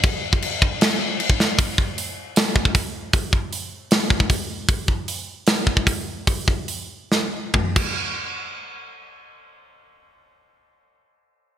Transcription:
\new DrumStaff \with { instrumentName = "Drums" } \drummode { \time 4/4 \tempo 4 = 152 <cymc bd>8. bd16 cymc8 bd8 <cymc sn>4 cymc16 bd16 sn8 | <hho bd>8 bd8 hho4 <hho sn>8 bd16 bd16 <hho bd>4 | <hho bd>8 bd8 hho4 <hho sn>8 bd16 bd16 <hho bd>4 | <hho bd>8 bd8 hho4 <hho sn>8 bd16 bd16 <hho bd>4 |
<hho bd>8 bd8 hho4 sn4 <bd toml>8 <cymc bd>8 | r4 r4 r4 r4 | r4 r4 r4 r4 | }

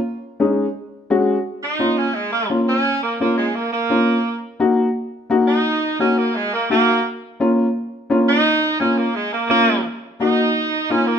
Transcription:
<<
  \new Staff \with { instrumentName = "Upright piano" } { \time 4/4 \key bes \minor \tempo 4 = 172 r4 <aes des' ees'>8 r4. <aes des' ges'>8 r8 | r4 <bes des' f'>8 r4. <bes des' f'>8 r8 | r4 <bes des' f'>8 r4. <bes des' f'>8 r8 | r4 <bes ees' ges'>8 r4. <bes ees' ges'>8 r8 |
r4 <bes ees' ges'>8 r4. <bes ees' ges'>8 r8 | r4 <bes des' f'>8 r4. <bes des' f'>8 r8 | r4 <bes des' f'>8 r4. <bes des' f'>8 r8 | r4 <bes ees' ges'>8 r4. <bes ees' f'>8 r8 | }
  \new Staff \with { instrumentName = "Saxophone section" } { \time 4/4 \key bes \minor r1 | r8 ees'4 des'8 aes8 bes8 r8 des'8~ | des'8 bes8 bes8 aes8 bes8 bes4.~ | bes8 r2. ees'8~ |
ees'4 des'8 bes8 aes8 bes8 bes4 | r2. r8 ees'8~ | ees'4 des'8 bes8 aes8 bes8 bes4 | r4 ees'2 des'8 bes8 | }
>>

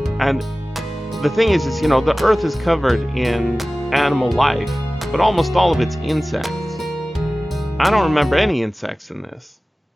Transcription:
<<
  \new Staff \with { instrumentName = "Steel-string acoustic guitar" } { \time 4/4 \key ees \minor \tempo 4 = 84 aes'4 ces''8 ces''8 bes'4 aes'4 | aes'8 ges'8 f'8 ges'8 aes'4 aes'8 ges'8~ | ges'4 bes'8 bes'8 aes'4 ges'8 ges'8 | }
  \new Staff \with { instrumentName = "Steel-string acoustic guitar" } { \clef bass \time 4/4 \key ees \minor aes,8 ees'8 aes8 aes'8 aes,8 ces'8 aes8 ees'8 | des8 f'8 aes8 aes'8 des8 ces'8 aes4 | ees8 f'8 ges8 bes'8 ees8 ees'8 ges4 | }
  \new Staff \with { instrumentName = "String section" } { \clef bass \time 4/4 \key ees \minor << { ees'1 | f''1~ | f''1 | } \\ { <ces aes>1 | <des ces'>1 | <ees ges>1 | } >> }
  \new Staff \with { instrumentName = "Fingered electric bass" } { \clef bass \time 4/4 \key ees \minor aes,,2 ees,8 ces,4 ces,8 | des,2 aes,,8 des,8 bes,,8 des,8 | ees,2 bes,,8 des,4 des,8 | }
  \new DrumStaff \with { instrumentName = "Drums" } \drummode { \time 4/4 bd8 tamb8 hc8 tamb8 bd8 tamb8 hc8 tamb8 | bd8 tamb8 hc8 tamb8 bd8 tamb8 hc8 tamb8 | bd8 tamb8 hc8 tamb8 bd8 tamb8 hc8 tamb8 | }
>>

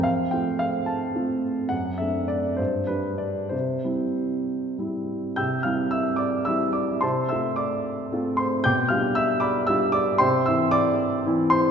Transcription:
\new Staff \with { instrumentName = "Grand piano" } { \time 6/8 \key c \major \tempo 4. = 73 << { f''8 g''8 f''8 a''4 r8 | fis''8 e''8 d''8 c''8 b'8 d''8 | c''4. r4. | <g'' e''' g'''>8 <f'' f'''>8 <e'' e'''>8 <d'' d'''>8 <e'' e'''>8 <d'' d'''>8 |
<c'' a'' c'''>8 <e'' e'''>8 <d'' d'''>4. <c'' c'''>8 | <g'' d''' g'''>8 <f'' f'''>8 <e'' e'''>8 <d'' b'' d'''>8 <e'' e'''>8 <d'' d'''>8 | <c'' g'' c'''>8 <e'' e'''>8 <d'' d'''>4. <c'' c'''>8 | } \\ { f,8 <a c' f'>4. <a c' f'>4 | fis,8 <a c' d'>4 g,8 <g d'>4 | c8 <g c' e'>4. <g c' e'>4 | c8 <g c' e'>4. <g c' e'>4 |
c8 <a c' f'>4. <a c' f'>4 | b,8 <g d' f'>4. <g d' f'>4 | c8 <e c' e'>4. <e c' e'>4 | } >> }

